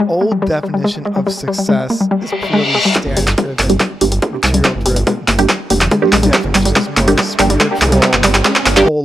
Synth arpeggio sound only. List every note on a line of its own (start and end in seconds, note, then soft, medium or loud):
0.21 0.25 A#3 medium
0.32 0.36 G3 medium
0.42 0.48 G3 medium
0.63 0.67 G3 medium
0.74 0.78 G3 medium
0.84 0.88 G#3 loud
1.05 1.09 G#3 loud
1.16 1.20 G3 medium
1.27 1.31 G3 medium
1.48 1.50 G3 loud
1.58 1.62 G3 medium
1.69 1.73 G#3 medium
1.90 1.94 A#3 medium
2.01 2.05 G3 medium
2.11 2.17 G3 medium
2.32 2.36 G3 medium
2.43 2.47 G3 medium
2.53 2.57 G#3 loud
2.75 2.78 G#3 medium
2.85 2.89 G3 medium
2.96 3.00 G3 medium
3.17 3.19 G3 loud
3.27 3.31 G3 medium
3.38 3.42 G#3 loud
3.59 3.63 A#3 medium
3.70 3.74 G3 medium
3.80 3.86 G3 medium
4.01 4.05 G3 medium
4.12 4.16 G3 medium
4.22 4.26 G#3 loud
4.43 4.47 G#3 loud
4.54 4.58 G3 medium
4.64 4.69 G3 medium
4.86 4.88 G3 loud
4.96 5.00 G3 medium
5.07 5.11 G#3 loud
5.28 5.32 A#3 medium
5.39 5.43 G3 medium
5.49 5.55 G3 medium
5.70 5.74 G3 medium
5.81 5.85 G3 medium
5.91 5.95 G#3 loud
6.13 6.17 G#3 loud
6.23 6.27 G3 medium
6.34 6.38 G3 medium
6.55 6.57 G3 loud
6.66 6.69 G3 medium
6.76 6.80 G#3 loud
6.97 7.01 A#3 medium
7.08 7.12 G3 medium
7.18 7.24 G3 medium
7.39 7.43 G3 medium
7.50 7.54 G3 medium
7.60 7.64 G#3 loud
7.82 7.86 G#3 loud
7.92 7.96 G3 medium
8.03 8.07 G3 medium
8.24 8.26 G3 loud
8.34 8.38 G3 medium
8.45 8.49 G#3 loud
8.66 8.70 A#3 medium
8.77 8.81 G3 medium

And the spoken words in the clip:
old definition of success is purely status driven, material driven, and the new definition is more of a spiritual, whole